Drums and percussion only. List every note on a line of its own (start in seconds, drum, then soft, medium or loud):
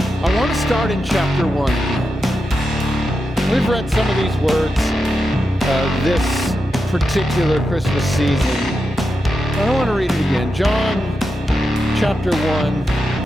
0.26 kick loud
0.54 crash medium
1.10 snare loud
1.10 crash medium
1.67 kick loud
1.67 crash medium
2.23 snare loud
2.23 crash medium
2.50 kick loud
2.50 crash loud
2.80 crash medium
3.37 snare loud
3.37 crash medium
3.92 kick loud
3.92 crash medium
4.48 snare loud
4.48 crash medium
4.76 kick loud
5.05 crash medium
5.60 snare loud
5.60 crash medium
6.17 kick loud
6.17 crash medium
6.74 snare loud
6.74 crash medium
7.01 kick loud
7.30 snare medium
7.57 high tom medium
7.85 mid tom medium
7.99 mid tom medium
8.13 floor tom loud
8.28 floor tom medium
8.41 kick loud
8.41 crash loud
8.41 crash medium
8.97 snare loud
8.97 crash medium
9.25 kick loud
9.53 crash medium
10.09 snare loud
10.09 crash medium
10.65 kick loud
10.65 crash medium
11.21 snare loud
11.21 crash medium
11.48 kick loud
11.76 crash medium
12.31 snare loud
12.31 crash medium
12.87 kick loud
12.87 crash medium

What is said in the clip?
I want to start in chapter 1 again. We've read some of these words uh, this particular Christmas season, but I want to read it again. John chapter 1,